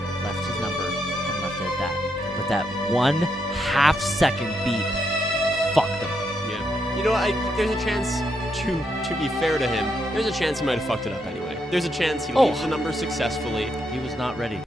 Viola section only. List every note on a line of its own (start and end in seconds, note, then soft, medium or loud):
0.01 0.56 B4 medium
0.56 1.11 A4 medium
1.10 2.17 C5 loud
2.19 2.72 D5 medium
2.74 4.34 D5 medium
4.37 4.93 B4 medium
4.93 5.50 D5 medium
5.49 6.58 B4 medium
6.59 7.66 D5 loud
7.68 8.24 E5 medium
8.25 8.82 D5 medium
8.81 9.37 E5 loud
9.38 9.96 E5 medium
9.97 11.23 C5 medium
11.23 14.64 A4 medium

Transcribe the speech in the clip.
left his number, and left it at that. Totally. But that one half second beep fucked him. Yeah, you know, I there's a chance to to be fair to him. There's a chance he might have fucked it up anyway. There's a chance he Oh. leaves the number successfully, He was not ready.